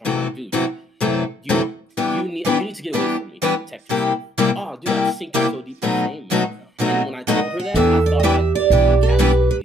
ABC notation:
X:1
M:4/4
L:1/16
Q:"Swing" 1/4=125
K:Em
V:1 name="Steel-string acoustic guitar"
z16 | z16 | z16 | z12 ^d2 f2 |
e2 d3/2 ^d/2 e2 =d4 B4 B2 |]
V:2 name="Clarinet"
z16 | z16 | z16 | z16 |
A4 G12 |]
V:3 name="Steel-string acoustic guitar"
[F,CEA]2 z2 [F,CEA]2 z2 [F,CEA]2 z2 [F,CEA]2 z2 | [E,G,DEB]2 z2 [E,G,DEB]2 z2 [E,G,DEB]2 z2 [E,G,DEB]2 z2 | [C,G,_B,EG]2 z2 [C,G,B,EG]2 z2 [C,G,B,EG]2 z2 [C,G,B,EG]2 z2 | [B,,F,A,^DFB]2 z2 [B,,F,A,DFB]2 z2 [B,,F,A,DFB]2 z2 [B,,F,A,DFB]2 z2 |
[E,G,DEB]2 z2 [E,G,DEB]2 z2 [E,G,DEB]2 z2 [E,G,DEB]2 z2 |]
V:4 name="Steel-string acoustic guitar"
[F,,C,E,A,EF]2 z2 [F,,C,E,A,EF]2 z2 [F,,C,E,A,EF]2 z2 [F,,C,E,A,EF]2 z2 | [E,B,DG]2 z2 [E,B,DG]2 z2 [E,B,DG]2 z2 [E,B,DG]2 z2 | [C,G,_B,EG]2 z2 [C,G,B,EG]2 z2 [C,G,B,EG]2 z2 [C,G,B,EG]2 z2 | [B,,F,A,^DF]2 z2 [B,,F,A,DF]2 z2 [B,,F,A,DF]2 z2 [B,,F,A,DF]2 z2 |
[E,B,DG]2 z2 [E,B,DG]2 z2 [E,B,DG]2 z2 [E,B,DG]2 z2 |]
V:5 name="Upright bass" clef=bass
z16 | z16 | z16 | z16 |
E,,8 B,,,8 |]